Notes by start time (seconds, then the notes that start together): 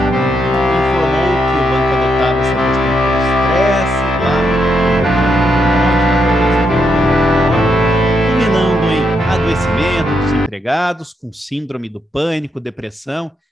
0.12 C2 C3 G3 C4 G4 C5
0.52 F5
0.91 E5
2.55 C2 C3 G3 C4 E4 D5
3.79 C5
4.19 F1 F2 A3 C4 E4 D5
4.61 C5
5.03 B1 B2 F3 D4 F4 B4
6.27 A4
6.68 E1 E2 G3 D4 E4 D5
6.75 C5
6.81 D5
7.08 B4
7.50 A1 A2 A3 C4 E4 A4
8.39 B4
8.49 A4
8.59 G4
8.67 A4
8.75 G4
9.18 F1 F2 A3 C4 F4 A4
9.60 C5
10.03 G1 G2 D3 B3 D4 G4